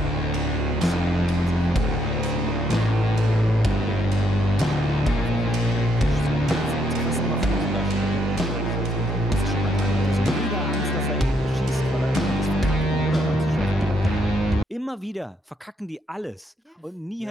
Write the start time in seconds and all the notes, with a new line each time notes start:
Already playing: D1 D2
0.34 ride
0.81 F1 F2, snare, ride
1.29 ride
1.75 D1 D2, kick, ride
2.23 ride
2.70 A1 A2, snare, ride
3.17 ride
3.64 G1 G2, kick, ride
4.12 ride
4.58 D1 D2, snare, ride
5.06 A#1 A#2, kick, ride
5.54 ride
6.01 D1 D2, kick, ride
6.48 D#1 D#2, snare, ride
6.95 ride
7.43 G1 G2, kick, ride
7.90 ride
8.37 A#1 A#2, snare, ride
8.85 ride
9.31 G1 G2, kick, ride
9.79 ride
10.26 D2 D3, snare, ride
10.73 ride
11.20 C2 C3, kick, ride
11.67 ride
12.15 G1 G2, snare, ride
12.62 D#2 D#3, kick, ride
13.13 snare
13.34 high tom
13.58 G1 G2
13.81 mid tom
14.04 G#1 G#2, mid tom
14.52 floor tom